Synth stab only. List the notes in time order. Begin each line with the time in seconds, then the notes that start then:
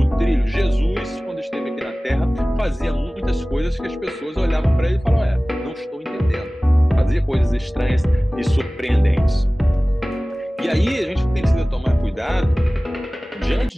0.11 A#3 C#4 F#4
0.54 A#3 C#4 F#4
0.96 A#3 C#4 F#4
1.53 A#3 C#4 F#4
2.09 A#3 C#4 F#4
2.38 B3 E4 G#4
2.80 B3 E4 G#4
3.22 B3 E4 G#4
3.79 B3 E4 G#4
4.36 B3 E4 G#4
4.64 B3 D4 F#4
5.06 B3 D4 F#4
5.49 B3 D4 F#4
6.06 B3 D4 F#4
6.62 B3 D4 F#4
6.91 B3 D4 G4
7.33 B3 D4 G4
7.75 B3 D4 G4
8.32 B3 D4 G4
8.89 B3 D4 G4
9.17 A#3 C#4 F#4
9.59 A#3 C#4 F#4
10.02 A#3 C#4 F#4
10.58 A#3 C#4 F#4
11.15 A#3 C#4 F#4
11.43 B3 E4 G#4
11.86 B3 E4 G#4
12.28 B3 E4 G#4
12.85 B3 E4 G#4
13.41 B3 E4 G#4